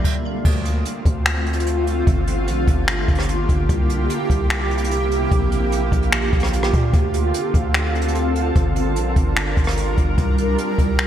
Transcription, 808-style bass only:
0.45 0.84 D2 loud
1.05 2.03 D2 loud
2.07 2.49 G1 loud
2.47 2.67 A#1 loud
2.68 3.07 G1 loud
3.08 3.47 G1 loud
3.49 3.69 G1 loud
3.69 4.08 C2 loud
4.30 5.27 C2 loud
5.31 5.90 A#1 loud
5.92 6.31 A#1 loud
6.33 6.72 A#1 loud
6.73 6.93 A#2 loud
6.94 7.33 D2 loud
7.54 8.52 D2 loud
8.56 8.98 G1 loud
8.96 9.16 A#1 loud
9.16 9.55 G1 loud
9.57 9.96 G1 loud
9.98 10.17 G1 loud
10.18 10.57 C2 loud
10.78 11.07 C2 loud

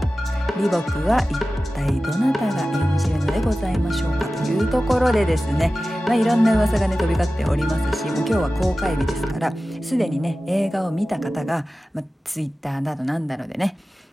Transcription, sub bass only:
0.02 0.48 B1 medium
0.95 1.20 A1 medium
1.18 1.87 F#1 medium
1.88 2.02 C#2 loud
2.81 3.26 F#2 loud
3.28 3.73 G#1 medium
3.74 4.20 B1 medium
4.67 4.89 F#1 medium
4.91 5.59 D2 medium
5.60 5.74 F#1 loud
6.53 6.99 B1 loud
7.00 7.45 C#2 medium
7.46 7.92 B1 medium
8.39 8.64 A1 medium
8.62 9.31 F#1 medium

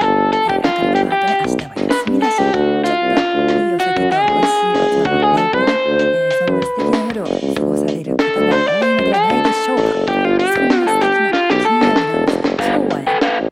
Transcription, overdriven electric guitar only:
0.02 0.31 A4 loud
0.33 0.49 A4 medium
0.49 0.54 G4 medium
0.64 0.95 F4 medium
0.95 1.00 G4 medium
1.12 1.42 G4 medium
1.90 1.99 B4 medium
2.22 2.38 A4 medium
2.38 2.53 G4 medium
2.53 2.84 F#4 medium
2.84 3.79 F4 medium
3.80 4.11 F#4 medium
4.12 5.06 G#4 medium
5.06 5.22 F#4 medium
5.22 5.37 G#4 medium
5.38 5.54 A4 medium
5.54 6.52 C5 medium
6.52 7.07 B4 medium
8.20 8.52 A4 loud
8.52 8.68 C5 loud
8.68 8.82 D5 loud
8.83 9.13 C5 loud
9.14 10.11 A4 medium
10.08 10.25 G4 loud
10.25 10.39 F4 medium
10.39 10.89 G4 medium
10.87 11.02 A4 medium
11.01 11.33 G4 medium
11.33 11.50 F4 medium
11.50 11.65 G4 medium
11.65 12.24 A4 medium
12.59 12.73 A4 medium
12.59 12.73 B4 medium
12.59 12.74 F5 loud
12.76 muted overdriven electric guitar stroke soft
12.90 muted overdriven electric guitar stroke soft
13.07 13.17 A4 medium
13.07 13.17 B4 medium
13.07 13.17 G5 medium
13.22 13.36 A4 medium
13.22 13.36 B4 medium
13.22 13.37 F5 medium

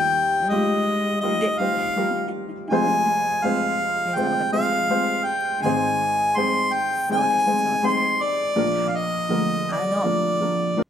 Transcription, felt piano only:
0.00 2.67 D#2 soft
0.00 2.67 D#3 soft
0.00 0.32 G3 medium
0.00 0.32 D#4 medium
0.00 0.33 F4 medium
0.00 0.33 A#4 medium
0.51 1.06 G3 medium
0.51 1.06 D#4 soft
0.51 1.07 F4 soft
0.51 1.07 G4 medium
1.23 1.51 G3 soft
1.23 1.51 D#4 soft
1.23 1.51 F4 soft
1.23 1.52 A#4 medium
1.60 1.88 G3 soft
1.60 1.88 D#4 soft
1.60 1.88 F4 soft
1.60 1.89 C5 soft
1.96 2.52 G3 medium
1.96 2.52 D#4 soft
1.96 2.53 F4 medium
1.96 2.53 A#4 medium
2.71 5.61 F1 soft
2.71 5.61 F2 soft
2.71 3.26 G#3 medium
2.71 3.26 C4 medium
2.71 3.26 F4 medium
2.71 3.27 C5 medium
3.43 3.99 G#3 medium
3.43 4.00 C4 soft
3.43 4.00 F4 soft
3.43 4.00 C5 medium
4.16 4.44 G#3 soft
4.16 4.44 C4 soft
4.16 4.45 F4 soft
4.16 4.45 C5 medium
4.52 4.81 G#3 soft
4.52 4.81 C4 soft
4.52 4.82 F4 soft
4.52 4.82 C5 soft
4.89 5.45 G#3 medium
4.89 5.46 C4 soft
4.89 5.46 F4 medium
4.89 5.46 C5 medium
5.64 8.54 G#1 soft
5.64 8.54 G#2 soft
5.64 6.19 G#3 medium
5.64 6.20 C4 medium
5.64 6.20 D#4 medium
5.64 6.20 C5 medium
6.36 6.92 G#3 medium
6.36 6.93 C4 soft
6.36 6.93 D#4 soft
6.36 6.93 C5 medium
7.09 7.38 G#3 soft
7.09 7.38 C4 soft
7.09 7.38 D#4 soft
7.09 7.39 D#5 medium
7.47 7.75 G#3 soft
7.47 7.75 C4 soft
7.47 7.75 D#4 soft
7.47 7.75 C5 soft
7.83 8.39 G#3 medium
7.83 8.39 C4 medium
7.83 8.40 D#4 soft
7.83 8.40 C5 medium
8.56 10.83 A#1 soft
8.56 10.83 A#2 soft
8.56 9.12 F3 medium
8.56 9.13 A#3 medium
8.56 9.13 D4 medium
8.56 9.13 A#4 medium
9.29 9.86 D3 medium
9.29 9.86 F3 soft
9.29 9.86 A#3 soft
9.29 9.86 A#4 medium
10.04 10.32 F3 soft
10.04 10.32 A#3 soft
10.04 10.33 D4 soft
10.04 10.33 A#4 medium
10.40 10.69 F3 soft
10.40 10.69 A#3 soft
10.40 10.69 D4 soft
10.40 10.70 A#4 soft
10.77 10.83 F3 medium
10.77 10.83 A#3 medium
10.77 10.83 D4 medium
10.77 10.83 A#4 medium

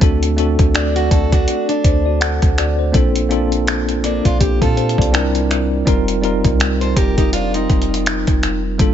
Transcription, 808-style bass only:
0.02 0.57 D2 loud
0.59 1.09 D2 medium
1.11 1.46 D2 loud
1.85 2.40 D2 loud
2.43 2.92 D2 loud
2.94 4.21 A#1 loud
4.25 4.63 A#1 loud
4.62 4.97 A#2 loud
4.98 5.83 C2 medium
5.87 6.43 F1 loud
6.45 6.95 C2 loud
6.97 7.67 F1 loud
7.70 8.25 F1 loud
8.28 8.78 F1 loud
8.80 8.93 G1 loud

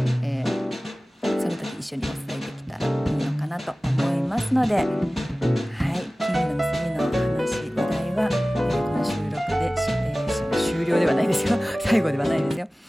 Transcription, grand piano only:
0.44 0.68 G3 medium
0.44 0.68 B3 soft
0.44 0.68 D4 soft
0.44 0.68 E4 soft
0.44 0.68 F#4 soft
1.23 1.46 G3 medium
1.23 1.46 B3 medium
1.23 1.47 D4 medium
1.23 1.47 E4 medium
1.23 1.47 A4 medium
2.81 3.20 G3 medium
2.81 3.20 A#3 medium
2.81 3.20 C#4 soft
2.81 3.20 D#4 soft
2.81 3.21 A4 medium
4.77 5.00 G3 medium
4.77 5.00 B3 medium
4.77 5.00 D4 medium
4.77 5.00 E4 medium
4.77 5.01 F#4 medium
5.41 5.54 A3 medium
5.41 5.54 B3 medium
5.41 5.54 C#4 medium
5.41 5.54 E4 soft
5.41 5.55 F#4 medium
6.21 6.33 E5 loud
6.34 7.09 B4 medium
6.34 6.40 F#5 loud
6.59 6.96 E5 loud
6.98 7.48 A3 medium
6.98 7.49 B3 medium
6.98 7.49 E4 medium
6.98 7.12 F#4 medium
6.98 7.04 D5 medium
7.14 7.88 F#4 medium
7.14 7.37 C#5 medium
7.39 7.52 B4 medium
7.53 7.59 B4 medium
7.77 7.90 G#3 medium
7.77 7.90 B3 medium
7.77 7.90 D4 medium
7.77 8.52 F4 medium
7.77 7.90 G#4 medium
7.77 8.18 C#5 medium
8.18 8.30 B4 medium
8.33 8.55 D5 medium
8.55 8.92 G#3 medium
8.55 8.92 B3 soft
8.55 8.92 D4 medium
8.55 8.71 F4 medium
8.59 8.71 B4 medium
8.72 8.95 F4 medium
8.72 9.32 G#4 medium
8.94 9.07 G#3 medium
8.94 9.08 B3 medium
8.94 9.08 D4 medium
8.94 9.09 F4 medium
9.37 9.49 F5 medium
9.51 10.25 A4 medium
9.51 9.76 F#5 loud
9.77 10.16 E5 loud
10.15 10.27 D5 medium
10.28 10.91 A4 medium
10.28 10.54 C#5 medium
10.51 10.64 A3 medium
10.51 10.65 C#4 medium
10.51 10.65 E4 medium
10.51 10.65 F#4 medium
10.51 10.90 B4 medium
10.91 11.04 G3 medium
10.91 11.04 B3 medium
10.91 11.05 D4 medium
10.91 11.43 A4 medium
10.91 11.05 C#5 medium
11.05 11.65 G3 medium
11.05 11.65 B3 soft
11.05 11.66 D4 medium
11.05 11.81 G4 medium
11.05 11.33 C#5 medium
11.05 11.66 F#5 medium
11.33 11.45 B4 medium
11.48 11.73 C#5 medium
11.74 11.87 D5 medium
11.87 12.57 G4 medium
11.87 12.47 C#5 medium
12.23 12.47 G3 medium
12.23 12.47 B3 medium
12.23 12.48 C#4 medium
12.23 12.48 E4 medium

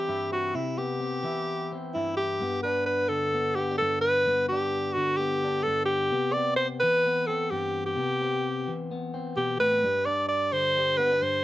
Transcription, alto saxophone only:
0.00 0.32 G4 medium
0.33 0.56 F#4 medium
0.55 0.79 E4 medium
0.78 1.77 G4 medium
1.94 2.16 E4 medium
2.17 2.60 G4 medium
2.63 2.85 B4 medium
2.86 3.10 B4 medium
3.08 3.57 A4 loud
3.55 3.77 G4 medium
3.78 4.01 A4 medium
4.01 4.46 B4 loud
4.48 4.95 G4 medium
4.93 5.18 F#4 loud
5.17 5.65 G4 loud
5.63 5.85 A4 loud
5.86 6.34 G4 loud
6.33 6.56 D5 loud
6.56 6.67 C5 loud
6.80 7.28 B4 loud
7.26 7.52 A4 loud
7.50 7.85 G4 medium
7.86 8.76 G4 medium
9.37 9.59 G4 medium
9.60 10.07 B4 loud
10.05 10.28 D5 medium
10.29 10.54 D5 loud
10.53 10.99 C5 loud
10.97 11.24 B4 loud
11.22 11.43 C5 loud

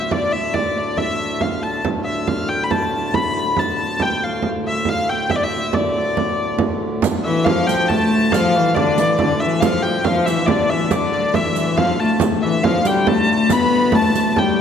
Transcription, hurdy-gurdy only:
0.00 0.12 E5 medium
0.12 0.33 D5 medium
0.32 0.54 E5 medium
0.54 0.77 D5 medium
0.77 0.98 D5 medium
0.98 1.41 E5 medium
1.41 1.63 F5 medium
1.63 1.83 A5 medium
2.05 2.27 E5 medium
2.27 2.49 F5 medium
2.49 2.63 G5 medium
2.63 2.71 B5 medium
2.71 3.14 A5 medium
3.14 3.59 B5 loud
3.59 4.02 A5 medium
4.02 4.24 G5 medium
4.24 4.44 F5 medium
4.68 4.89 E5 medium
4.89 5.09 F5 loud
5.09 5.31 G5 medium
5.31 5.37 E5 medium
5.36 5.43 D5 medium
5.43 5.74 E5 medium
5.74 6.56 D5 medium
7.24 7.45 E5 medium
7.45 7.67 F5 medium
7.67 7.89 G5 medium
7.89 8.32 A5 loud
8.32 8.74 F5 loud
8.74 9.19 D5 medium
9.19 9.40 D5 medium
9.40 9.62 E5 medium
9.60 9.83 F5 medium
9.82 10.05 G5 medium
10.04 10.26 F5 medium
10.26 10.46 E5 medium
10.46 10.69 D5 medium
10.69 10.91 E5 medium
10.91 11.13 D5 medium
11.13 11.34 D5 medium
11.34 11.78 E5 medium
11.77 12.00 F5 medium
12.00 12.21 A5 medium
12.42 12.63 E5 medium
12.63 12.86 F5 medium
12.86 13.08 G5 medium
13.08 13.52 A5 loud
13.52 13.95 B5 loud
13.95 14.38 A5 loud
14.38 14.60 G5 medium

